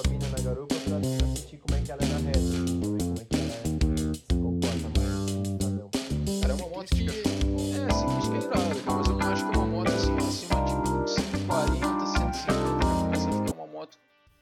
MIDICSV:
0, 0, Header, 1, 6, 480
1, 0, Start_track
1, 0, Tempo, 655022
1, 28, Time_signature, 4, 2, 24, 8
1, 9906, End_track
2, 0, Start_track
2, 0, Title_t, "Tine electric piano"
2, 0, Program_c, 0, 4
2, 5779, Note_on_c, 0, 55, 86
2, 5780, Note_on_c, 0, 60, 76
2, 5783, Note_on_c, 0, 62, 75
2, 5786, Note_on_c, 0, 64, 80
2, 5790, Note_on_c, 0, 71, 96
2, 6257, Note_off_c, 0, 55, 0
2, 6257, Note_off_c, 0, 60, 0
2, 6258, Note_off_c, 0, 62, 0
2, 6260, Note_off_c, 0, 64, 0
2, 6262, Note_off_c, 0, 71, 0
2, 6496, Note_on_c, 0, 55, 80
2, 6500, Note_on_c, 0, 60, 71
2, 6502, Note_on_c, 0, 62, 69
2, 6507, Note_on_c, 0, 64, 71
2, 6511, Note_on_c, 0, 66, 83
2, 6662, Note_off_c, 0, 55, 0
2, 6664, Note_off_c, 0, 60, 0
2, 6665, Note_off_c, 0, 62, 0
2, 6667, Note_off_c, 0, 64, 0
2, 6669, Note_off_c, 0, 66, 0
2, 6742, Note_on_c, 0, 55, 85
2, 6743, Note_on_c, 0, 60, 79
2, 6747, Note_on_c, 0, 62, 75
2, 6748, Note_on_c, 0, 64, 81
2, 6753, Note_on_c, 0, 71, 92
2, 7061, Note_off_c, 0, 55, 0
2, 7062, Note_off_c, 0, 60, 0
2, 7064, Note_off_c, 0, 62, 0
2, 7064, Note_off_c, 0, 64, 0
2, 7067, Note_off_c, 0, 71, 0
2, 7219, Note_on_c, 0, 55, 74
2, 7221, Note_on_c, 0, 60, 72
2, 7225, Note_on_c, 0, 62, 66
2, 7228, Note_on_c, 0, 64, 75
2, 7232, Note_on_c, 0, 71, 79
2, 7540, Note_off_c, 0, 55, 0
2, 7541, Note_off_c, 0, 60, 0
2, 7543, Note_off_c, 0, 62, 0
2, 7544, Note_off_c, 0, 64, 0
2, 7547, Note_off_c, 0, 71, 0
2, 7696, Note_on_c, 0, 55, 88
2, 7701, Note_on_c, 0, 63, 78
2, 7702, Note_on_c, 0, 62, 77
2, 7705, Note_on_c, 0, 65, 73
2, 7710, Note_on_c, 0, 70, 99
2, 8175, Note_off_c, 0, 55, 0
2, 8177, Note_off_c, 0, 63, 0
2, 8178, Note_off_c, 0, 62, 0
2, 8179, Note_off_c, 0, 65, 0
2, 8182, Note_off_c, 0, 70, 0
2, 8420, Note_on_c, 0, 55, 78
2, 8424, Note_on_c, 0, 62, 77
2, 8425, Note_on_c, 0, 63, 71
2, 8429, Note_on_c, 0, 65, 64
2, 8433, Note_on_c, 0, 70, 87
2, 8583, Note_off_c, 0, 55, 0
2, 8585, Note_off_c, 0, 62, 0
2, 8586, Note_off_c, 0, 63, 0
2, 8588, Note_off_c, 0, 65, 0
2, 8589, Note_off_c, 0, 70, 0
2, 8659, Note_on_c, 0, 55, 84
2, 8663, Note_on_c, 0, 62, 68
2, 8665, Note_on_c, 0, 63, 77
2, 8669, Note_on_c, 0, 65, 72
2, 8672, Note_on_c, 0, 67, 86
2, 8906, Note_on_c, 0, 79, 62
2, 8980, Note_off_c, 0, 55, 0
2, 8982, Note_off_c, 0, 62, 0
2, 8983, Note_off_c, 0, 63, 0
2, 8984, Note_off_c, 0, 65, 0
2, 8986, Note_off_c, 0, 67, 0
2, 9131, Note_off_c, 0, 79, 0
2, 9141, Note_on_c, 0, 55, 71
2, 9145, Note_on_c, 0, 62, 78
2, 9148, Note_on_c, 0, 75, 68
2, 9149, Note_on_c, 0, 63, 67
2, 9149, Note_on_c, 0, 65, 69
2, 9155, Note_on_c, 0, 69, 87
2, 9262, Note_off_c, 0, 75, 0
2, 9272, Note_on_c, 0, 74, 71
2, 9378, Note_off_c, 0, 63, 0
2, 9379, Note_on_c, 0, 56, 88
2, 9384, Note_on_c, 0, 60, 66
2, 9386, Note_off_c, 0, 55, 0
2, 9386, Note_on_c, 0, 63, 73
2, 9388, Note_off_c, 0, 62, 0
2, 9389, Note_on_c, 0, 67, 75
2, 9390, Note_off_c, 0, 65, 0
2, 9392, Note_off_c, 0, 69, 0
2, 9392, Note_on_c, 0, 70, 83
2, 9605, Note_off_c, 0, 74, 0
2, 9906, Note_off_c, 0, 56, 0
2, 9906, Note_off_c, 0, 60, 0
2, 9906, Note_off_c, 0, 63, 0
2, 9906, Note_off_c, 0, 67, 0
2, 9906, Note_off_c, 0, 70, 0
2, 9906, End_track
3, 0, Start_track
3, 0, Title_t, "Clean electric guitar"
3, 0, Program_c, 1, 27
3, 5789, Note_on_c, 1, 62, 87
3, 5942, Note_off_c, 1, 62, 0
3, 6268, Note_on_c, 1, 60, 78
3, 6345, Note_off_c, 1, 60, 0
3, 6385, Note_on_c, 1, 62, 60
3, 6539, Note_off_c, 1, 62, 0
3, 6747, Note_on_c, 1, 62, 84
3, 6900, Note_off_c, 1, 62, 0
3, 6990, Note_on_c, 1, 66, 70
3, 7142, Note_off_c, 1, 66, 0
3, 7226, Note_on_c, 1, 67, 83
3, 7379, Note_off_c, 1, 67, 0
3, 7463, Note_on_c, 1, 60, 70
3, 7617, Note_off_c, 1, 60, 0
3, 7706, Note_on_c, 1, 62, 85
3, 7859, Note_off_c, 1, 62, 0
3, 8188, Note_on_c, 1, 60, 69
3, 8265, Note_off_c, 1, 60, 0
3, 8308, Note_on_c, 1, 62, 58
3, 8461, Note_off_c, 1, 62, 0
3, 8665, Note_on_c, 1, 62, 87
3, 8819, Note_off_c, 1, 62, 0
3, 8905, Note_on_c, 1, 65, 73
3, 9058, Note_off_c, 1, 65, 0
3, 9150, Note_on_c, 1, 67, 77
3, 9302, Note_off_c, 1, 67, 0
3, 9385, Note_on_c, 1, 60, 68
3, 9538, Note_off_c, 1, 60, 0
3, 9624, Note_on_c, 1, 62, 91
3, 9778, Note_off_c, 1, 62, 0
3, 9906, End_track
4, 0, Start_track
4, 0, Title_t, "Fretless electric bass"
4, 0, Program_c, 2, 35
4, 35, Note_on_c, 2, 36, 79
4, 253, Note_off_c, 2, 36, 0
4, 269, Note_on_c, 2, 36, 76
4, 380, Note_off_c, 2, 36, 0
4, 631, Note_on_c, 2, 43, 71
4, 740, Note_off_c, 2, 43, 0
4, 754, Note_on_c, 2, 48, 82
4, 973, Note_off_c, 2, 48, 0
4, 1236, Note_on_c, 2, 34, 84
4, 1340, Note_off_c, 2, 34, 0
4, 1465, Note_on_c, 2, 39, 88
4, 1689, Note_off_c, 2, 39, 0
4, 1716, Note_on_c, 2, 41, 101
4, 2047, Note_off_c, 2, 41, 0
4, 2064, Note_on_c, 2, 44, 83
4, 2177, Note_off_c, 2, 44, 0
4, 2194, Note_on_c, 2, 41, 84
4, 2304, Note_off_c, 2, 41, 0
4, 2425, Note_on_c, 2, 39, 87
4, 2539, Note_off_c, 2, 39, 0
4, 2672, Note_on_c, 2, 39, 89
4, 2783, Note_off_c, 2, 39, 0
4, 2791, Note_on_c, 2, 39, 85
4, 3013, Note_off_c, 2, 39, 0
4, 3150, Note_on_c, 2, 41, 76
4, 3505, Note_off_c, 2, 41, 0
4, 3505, Note_on_c, 2, 39, 86
4, 3618, Note_off_c, 2, 39, 0
4, 3630, Note_on_c, 2, 43, 102
4, 4081, Note_off_c, 2, 43, 0
4, 4103, Note_on_c, 2, 43, 81
4, 4219, Note_off_c, 2, 43, 0
4, 4473, Note_on_c, 2, 38, 74
4, 4582, Note_off_c, 2, 38, 0
4, 4597, Note_on_c, 2, 55, 81
4, 4816, Note_off_c, 2, 55, 0
4, 5068, Note_on_c, 2, 41, 80
4, 5181, Note_off_c, 2, 41, 0
4, 5311, Note_on_c, 2, 43, 80
4, 5762, Note_off_c, 2, 43, 0
4, 5790, Note_on_c, 2, 45, 73
4, 5902, Note_off_c, 2, 45, 0
4, 5911, Note_on_c, 2, 48, 77
4, 6021, Note_off_c, 2, 48, 0
4, 6029, Note_on_c, 2, 45, 77
4, 6142, Note_off_c, 2, 45, 0
4, 6269, Note_on_c, 2, 43, 85
4, 6382, Note_off_c, 2, 43, 0
4, 6512, Note_on_c, 2, 43, 75
4, 6623, Note_off_c, 2, 43, 0
4, 6634, Note_on_c, 2, 43, 82
4, 6855, Note_off_c, 2, 43, 0
4, 6993, Note_on_c, 2, 45, 83
4, 7354, Note_off_c, 2, 45, 0
4, 7354, Note_on_c, 2, 43, 87
4, 7575, Note_off_c, 2, 43, 0
4, 7710, Note_on_c, 2, 36, 85
4, 7932, Note_off_c, 2, 36, 0
4, 7944, Note_on_c, 2, 36, 79
4, 8059, Note_off_c, 2, 36, 0
4, 8304, Note_on_c, 2, 43, 83
4, 8417, Note_off_c, 2, 43, 0
4, 8426, Note_on_c, 2, 48, 81
4, 8650, Note_off_c, 2, 48, 0
4, 8913, Note_on_c, 2, 34, 81
4, 9024, Note_off_c, 2, 34, 0
4, 9154, Note_on_c, 2, 36, 98
4, 9374, Note_off_c, 2, 36, 0
4, 9393, Note_on_c, 2, 41, 94
4, 9725, Note_off_c, 2, 41, 0
4, 9752, Note_on_c, 2, 44, 82
4, 9861, Note_off_c, 2, 44, 0
4, 9877, Note_on_c, 2, 41, 84
4, 9906, Note_off_c, 2, 41, 0
4, 9906, End_track
5, 0, Start_track
5, 0, Title_t, "Muted fretless electric bass strokes"
5, 510, Note_on_c, 9, 29, 33
5, 583, Note_off_c, 9, 29, 0
5, 1345, Note_on_c, 9, 29, 34
5, 1418, Note_off_c, 9, 29, 0
5, 4352, Note_on_c, 9, 29, 34
5, 4425, Note_off_c, 9, 29, 0
5, 5189, Note_on_c, 9, 29, 32
5, 5263, Note_off_c, 9, 29, 0
5, 8187, Note_on_c, 9, 29, 33
5, 8261, Note_off_c, 9, 29, 0
5, 9029, Note_on_c, 9, 29, 36
5, 9103, Note_off_c, 9, 29, 0
5, 9906, End_track
6, 0, Start_track
6, 0, Title_t, "Drums"
6, 33, Note_on_c, 9, 42, 79
6, 34, Note_on_c, 9, 36, 104
6, 106, Note_off_c, 9, 42, 0
6, 108, Note_off_c, 9, 36, 0
6, 152, Note_on_c, 9, 42, 38
6, 160, Note_on_c, 9, 38, 31
6, 225, Note_off_c, 9, 42, 0
6, 234, Note_off_c, 9, 38, 0
6, 273, Note_on_c, 9, 42, 64
6, 346, Note_off_c, 9, 42, 0
6, 512, Note_on_c, 9, 42, 71
6, 521, Note_on_c, 9, 38, 99
6, 585, Note_off_c, 9, 42, 0
6, 594, Note_off_c, 9, 38, 0
6, 638, Note_on_c, 9, 42, 37
6, 712, Note_off_c, 9, 42, 0
6, 758, Note_on_c, 9, 46, 57
6, 831, Note_off_c, 9, 46, 0
6, 877, Note_on_c, 9, 36, 87
6, 950, Note_off_c, 9, 36, 0
6, 996, Note_on_c, 9, 42, 82
6, 1069, Note_off_c, 9, 42, 0
6, 1235, Note_on_c, 9, 36, 64
6, 1235, Note_on_c, 9, 42, 45
6, 1243, Note_on_c, 9, 38, 29
6, 1308, Note_off_c, 9, 36, 0
6, 1308, Note_off_c, 9, 42, 0
6, 1317, Note_off_c, 9, 38, 0
6, 1358, Note_on_c, 9, 42, 35
6, 1432, Note_off_c, 9, 42, 0
6, 1478, Note_on_c, 9, 42, 71
6, 1486, Note_on_c, 9, 38, 94
6, 1551, Note_off_c, 9, 42, 0
6, 1560, Note_off_c, 9, 38, 0
6, 1600, Note_on_c, 9, 42, 35
6, 1673, Note_off_c, 9, 42, 0
6, 1716, Note_on_c, 9, 36, 89
6, 1720, Note_on_c, 9, 46, 70
6, 1789, Note_off_c, 9, 36, 0
6, 1793, Note_off_c, 9, 46, 0
6, 1842, Note_on_c, 9, 42, 35
6, 1850, Note_on_c, 9, 38, 33
6, 1915, Note_off_c, 9, 42, 0
6, 1924, Note_off_c, 9, 38, 0
6, 1957, Note_on_c, 9, 42, 70
6, 2031, Note_off_c, 9, 42, 0
6, 2079, Note_on_c, 9, 42, 35
6, 2152, Note_off_c, 9, 42, 0
6, 2197, Note_on_c, 9, 42, 60
6, 2270, Note_off_c, 9, 42, 0
6, 2318, Note_on_c, 9, 42, 31
6, 2392, Note_off_c, 9, 42, 0
6, 2438, Note_on_c, 9, 42, 74
6, 2447, Note_on_c, 9, 38, 95
6, 2512, Note_off_c, 9, 42, 0
6, 2520, Note_off_c, 9, 38, 0
6, 2558, Note_on_c, 9, 42, 35
6, 2567, Note_on_c, 9, 38, 29
6, 2632, Note_off_c, 9, 42, 0
6, 2640, Note_off_c, 9, 38, 0
6, 2677, Note_on_c, 9, 42, 56
6, 2750, Note_off_c, 9, 42, 0
6, 2794, Note_on_c, 9, 36, 80
6, 2795, Note_on_c, 9, 42, 34
6, 2868, Note_off_c, 9, 36, 0
6, 2868, Note_off_c, 9, 42, 0
6, 2911, Note_on_c, 9, 42, 77
6, 2985, Note_off_c, 9, 42, 0
6, 3034, Note_on_c, 9, 42, 38
6, 3108, Note_off_c, 9, 42, 0
6, 3151, Note_on_c, 9, 36, 58
6, 3152, Note_on_c, 9, 42, 49
6, 3224, Note_off_c, 9, 36, 0
6, 3225, Note_off_c, 9, 42, 0
6, 3388, Note_on_c, 9, 42, 71
6, 3397, Note_on_c, 9, 38, 94
6, 3461, Note_off_c, 9, 42, 0
6, 3470, Note_off_c, 9, 38, 0
6, 3512, Note_on_c, 9, 42, 39
6, 3586, Note_off_c, 9, 42, 0
6, 3629, Note_on_c, 9, 46, 63
6, 3631, Note_on_c, 9, 36, 78
6, 3703, Note_off_c, 9, 46, 0
6, 3704, Note_off_c, 9, 36, 0
6, 3867, Note_on_c, 9, 42, 80
6, 3940, Note_off_c, 9, 42, 0
6, 3991, Note_on_c, 9, 42, 36
6, 4065, Note_off_c, 9, 42, 0
6, 4111, Note_on_c, 9, 42, 63
6, 4185, Note_off_c, 9, 42, 0
6, 4348, Note_on_c, 9, 42, 79
6, 4356, Note_on_c, 9, 38, 90
6, 4421, Note_off_c, 9, 42, 0
6, 4430, Note_off_c, 9, 38, 0
6, 4472, Note_on_c, 9, 42, 34
6, 4545, Note_off_c, 9, 42, 0
6, 4592, Note_on_c, 9, 46, 60
6, 4665, Note_off_c, 9, 46, 0
6, 4711, Note_on_c, 9, 36, 73
6, 4785, Note_off_c, 9, 36, 0
6, 4828, Note_on_c, 9, 42, 74
6, 4901, Note_off_c, 9, 42, 0
6, 5070, Note_on_c, 9, 36, 67
6, 5071, Note_on_c, 9, 42, 53
6, 5143, Note_off_c, 9, 36, 0
6, 5144, Note_off_c, 9, 42, 0
6, 5192, Note_on_c, 9, 42, 36
6, 5200, Note_on_c, 9, 38, 32
6, 5265, Note_off_c, 9, 42, 0
6, 5274, Note_off_c, 9, 38, 0
6, 5309, Note_on_c, 9, 42, 72
6, 5317, Note_on_c, 9, 38, 93
6, 5382, Note_off_c, 9, 42, 0
6, 5391, Note_off_c, 9, 38, 0
6, 5431, Note_on_c, 9, 42, 33
6, 5432, Note_on_c, 9, 36, 80
6, 5505, Note_off_c, 9, 36, 0
6, 5505, Note_off_c, 9, 42, 0
6, 5555, Note_on_c, 9, 46, 70
6, 5628, Note_off_c, 9, 46, 0
6, 5676, Note_on_c, 9, 42, 34
6, 5749, Note_off_c, 9, 42, 0
6, 5789, Note_on_c, 9, 62, 25
6, 5793, Note_on_c, 9, 36, 95
6, 5794, Note_on_c, 9, 42, 72
6, 5862, Note_off_c, 9, 62, 0
6, 5866, Note_off_c, 9, 36, 0
6, 5868, Note_off_c, 9, 42, 0
6, 5919, Note_on_c, 9, 42, 37
6, 5928, Note_on_c, 9, 38, 29
6, 5992, Note_off_c, 9, 42, 0
6, 6001, Note_off_c, 9, 38, 0
6, 6040, Note_on_c, 9, 42, 55
6, 6114, Note_off_c, 9, 42, 0
6, 6164, Note_on_c, 9, 42, 33
6, 6237, Note_off_c, 9, 42, 0
6, 6263, Note_on_c, 9, 63, 75
6, 6278, Note_on_c, 9, 42, 69
6, 6287, Note_on_c, 9, 38, 91
6, 6336, Note_off_c, 9, 63, 0
6, 6352, Note_off_c, 9, 42, 0
6, 6360, Note_off_c, 9, 38, 0
6, 6399, Note_on_c, 9, 42, 34
6, 6408, Note_on_c, 9, 38, 32
6, 6473, Note_off_c, 9, 42, 0
6, 6482, Note_off_c, 9, 38, 0
6, 6519, Note_on_c, 9, 42, 59
6, 6593, Note_off_c, 9, 42, 0
6, 6635, Note_on_c, 9, 36, 79
6, 6640, Note_on_c, 9, 42, 36
6, 6708, Note_off_c, 9, 36, 0
6, 6713, Note_off_c, 9, 42, 0
6, 6747, Note_on_c, 9, 62, 27
6, 6757, Note_on_c, 9, 42, 77
6, 6820, Note_off_c, 9, 62, 0
6, 6830, Note_off_c, 9, 42, 0
6, 6881, Note_on_c, 9, 42, 38
6, 6954, Note_off_c, 9, 42, 0
6, 6986, Note_on_c, 9, 62, 28
6, 6986, Note_on_c, 9, 63, 67
6, 6994, Note_on_c, 9, 36, 60
6, 7001, Note_on_c, 9, 42, 53
6, 7060, Note_off_c, 9, 62, 0
6, 7060, Note_off_c, 9, 63, 0
6, 7068, Note_off_c, 9, 36, 0
6, 7074, Note_off_c, 9, 42, 0
6, 7229, Note_on_c, 9, 63, 70
6, 7235, Note_on_c, 9, 42, 74
6, 7244, Note_on_c, 9, 38, 96
6, 7302, Note_off_c, 9, 63, 0
6, 7308, Note_off_c, 9, 42, 0
6, 7317, Note_off_c, 9, 38, 0
6, 7354, Note_on_c, 9, 36, 75
6, 7357, Note_on_c, 9, 42, 40
6, 7427, Note_off_c, 9, 36, 0
6, 7430, Note_off_c, 9, 42, 0
6, 7468, Note_on_c, 9, 62, 28
6, 7475, Note_on_c, 9, 46, 69
6, 7541, Note_off_c, 9, 62, 0
6, 7548, Note_off_c, 9, 46, 0
6, 7710, Note_on_c, 9, 62, 29
6, 7713, Note_on_c, 9, 36, 96
6, 7713, Note_on_c, 9, 42, 82
6, 7784, Note_off_c, 9, 62, 0
6, 7787, Note_off_c, 9, 36, 0
6, 7787, Note_off_c, 9, 42, 0
6, 7837, Note_on_c, 9, 42, 40
6, 7911, Note_off_c, 9, 42, 0
6, 7955, Note_on_c, 9, 42, 65
6, 8029, Note_off_c, 9, 42, 0
6, 8191, Note_on_c, 9, 63, 90
6, 8194, Note_on_c, 9, 42, 80
6, 8203, Note_on_c, 9, 38, 105
6, 8264, Note_off_c, 9, 63, 0
6, 8267, Note_off_c, 9, 42, 0
6, 8276, Note_off_c, 9, 38, 0
6, 8315, Note_on_c, 9, 42, 36
6, 8324, Note_on_c, 9, 38, 30
6, 8389, Note_off_c, 9, 42, 0
6, 8397, Note_off_c, 9, 38, 0
6, 8434, Note_on_c, 9, 46, 62
6, 8507, Note_off_c, 9, 46, 0
6, 8555, Note_on_c, 9, 36, 74
6, 8628, Note_off_c, 9, 36, 0
6, 8671, Note_on_c, 9, 62, 29
6, 8676, Note_on_c, 9, 42, 81
6, 8744, Note_off_c, 9, 62, 0
6, 8749, Note_off_c, 9, 42, 0
6, 8913, Note_on_c, 9, 36, 68
6, 8914, Note_on_c, 9, 62, 30
6, 8915, Note_on_c, 9, 42, 48
6, 8986, Note_off_c, 9, 36, 0
6, 8988, Note_off_c, 9, 62, 0
6, 8989, Note_off_c, 9, 42, 0
6, 9038, Note_on_c, 9, 42, 37
6, 9047, Note_on_c, 9, 38, 34
6, 9112, Note_off_c, 9, 42, 0
6, 9121, Note_off_c, 9, 38, 0
6, 9154, Note_on_c, 9, 63, 76
6, 9158, Note_on_c, 9, 42, 73
6, 9167, Note_on_c, 9, 38, 100
6, 9227, Note_off_c, 9, 63, 0
6, 9232, Note_off_c, 9, 42, 0
6, 9241, Note_off_c, 9, 38, 0
6, 9280, Note_on_c, 9, 42, 37
6, 9353, Note_off_c, 9, 42, 0
6, 9394, Note_on_c, 9, 36, 92
6, 9395, Note_on_c, 9, 62, 30
6, 9397, Note_on_c, 9, 46, 73
6, 9467, Note_off_c, 9, 36, 0
6, 9468, Note_off_c, 9, 62, 0
6, 9470, Note_off_c, 9, 46, 0
6, 9518, Note_on_c, 9, 42, 38
6, 9592, Note_off_c, 9, 42, 0
6, 9636, Note_on_c, 9, 62, 31
6, 9637, Note_on_c, 9, 42, 72
6, 9710, Note_off_c, 9, 62, 0
6, 9711, Note_off_c, 9, 42, 0
6, 9758, Note_on_c, 9, 42, 33
6, 9832, Note_off_c, 9, 42, 0
6, 9874, Note_on_c, 9, 42, 59
6, 9906, Note_off_c, 9, 42, 0
6, 9906, End_track
0, 0, End_of_file